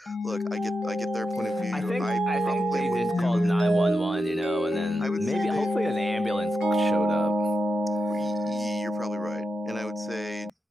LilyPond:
\new Staff \with { instrumentName = "Vibraphone" } { \time 6/8 \key aes \major \tempo 4. = 67 << { r4 g''4 r4 | r4 aes''4 r4 | r4 ees''8 r4 des''8 | r4 g''4 r4 |
<aes ees' c'' ees'' aes'' bes''>2.~ | <aes ees' c'' ees'' aes'' bes''>2. | } \\ { aes8 g'4 c''8 g''8 c''8 | ges8 aes'4 bes'8 aes''8 bes'8 | f8 aes'8 aes'8 ees'8 g'8 g'8 | aes8 g'4 c''8 g''8 c''8 |
r2. | r2. | } >> }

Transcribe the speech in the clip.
Look, I get, I get their point of view. I think I, think they just called nine one one, you know, and then I maybe hopefully an ambulance showed up. You're probably right, and I would say,